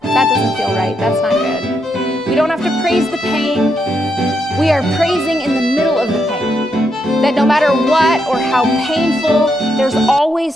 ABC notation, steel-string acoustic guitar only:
X:1
M:4/4
L:1/8
Q:"Swing" 1/4=188
K:G
V:1 name="Steel-string acoustic guitar"
[A,,D,G,DEA] z [A,,D,G,DEA] z [A,,D,G,DEA] z [A,,D,G,DEA] z | [C,G,B,EG] z [C,G,B,EG] z [C,G,B,EG] z [C,G,B,EG] z | [D,A,CFA] z [D,A,CFA] z [D,A,CFA] z [D,A,CFA] z | [G,,D,F,B,DG] z [G,,D,F,B,DG] z [G,,D,F,B,DG] z [G,,D,F,B,DG] z |
[G,B,EG] z [G,B,EG] z [G,B,EG] z [G,B,EG] z | [D,A,CFA] z [D,A,CFA] z [D,A,CFA] z [D,A,CFA] z | [C,G,B,EG] z [C,G,B,EG] z [C,G,B,EG] z [C,G,B,EG] z | [D,A,CFA] z [D,A,CFA] z [D,A,CFA] z [D,A,CFA] z |]